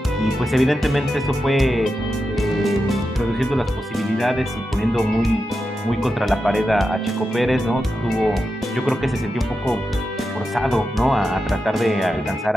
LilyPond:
<<
  \new Staff \with { instrumentName = "Clean electric guitar" } { \time 6/8 \key g \major \tempo 4. = 77 b'8 a'8 b'8 fis''8 b'8 a'8~ | a'8 c''4 a'4 c''8 | d''4 b'8 d''8 g'8 b'8~ | b'8 a'8 gis'8 b'4 gis'8 |
e''4 c''8 e''8 g'8 b'8~ | b'8 a'8 g'8 b'4 g'8 | d''4 b'8 d''8 g'8 b'8~ | b'8 a'8 gis'8 b'4 gis'8 | }
  \new Staff \with { instrumentName = "Trumpet" } { \time 6/8 \key g \major b'8 a'8 g'8 a'8 b'8 a'8 | g'4. g'4 a'8 | b'4 g'4. fis'8 | gis'4. gis'4 a'8 |
b'4 g'4 r8 fis'8 | g'4. g'4 a'8 | b'4 g'4. fis'8 | gis'4. gis'4 a'8 | }
  \new Staff \with { instrumentName = "Clean electric guitar" } { \time 6/8 \key g \major << { a'8 fis'8 fis'4 fis'8 fis'8 | r8 c'8 c'4 g'8 a'16 c''16 | r8 d'4 d'4. | r8 c'16 d'8. e'4.~ |
e'8 c'4 c'4.~ | c'8 c'4 c'4. | <g d' g'>8 d'4 d'4. | r8 d'4 e'4. | } \\ { g,4. d4. | a,4. e4. | g,4 g4 d4 | gis,4 gis4 gis,4 |
a,4 a4 e4 | a,4 a4 e4 | g,4 g4 d4 | gis,4 gis4 gis,4 | } >> }
  \new Staff \with { instrumentName = "Picked electric bass" } { \clef bass \time 6/8 \key g \major g,,8. d,8 r16 d,8. g,,8 r16 | a,,8 r16 g,,8. a,,8 r16 c,8 r16 | g,,8. g,,8 r16 g,8. fis,,8 r16 | gis,,8. gis,,8 r16 gis,8. gis,,8 r16 |
a,,8. a,,8 r16 a,8. g,,8 r16 | a,,8. a,,8 r16 a,8. g,,8 r16 | g,,8. g,,8 r16 g,8. g,,8 r16 | gis,,8. gis,,8 r16 gis,8. d,8 r16 | }
  \new DrumStaff \with { instrumentName = "Drums" } \drummode { \time 6/8 <hh bd>8 hh8 hh8 <hh bd sn>8 hh8 hh8 | <hh bd>8 hh8 hh8 <bd sn>16 tommh16 sn16 toml16 sn16 tomfh16 | <hh bd>8 hh8 <hh bd>8 <hh sn>8 hh8 hh8 | <hh bd>8 hh8 <hh bd>8 <hh sn>8 hh8 hh8 |
<hh bd>8 hh8 <hh bd>8 <hh sn>8 hh8 hh8 | <hh bd>8 hh8 <hh bd>8 <hh sn>8 hh8 hh8 | <hh bd>8 hh8 <hh bd>8 <hh sn>8 hh8 hh8 | <hh bd>8 hh8 <hh bd>8 <hh sn>8 hh8 hh8 | }
>>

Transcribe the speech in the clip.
Y pues evidentemente eso fue eh, reduciendo las posibilidades y poniendo muy, muy contra la pared a, Checo Pérez, ¿no? Tuvo, yo creo que se sentía un poco forzado, ¿no? A tratar de alcanzar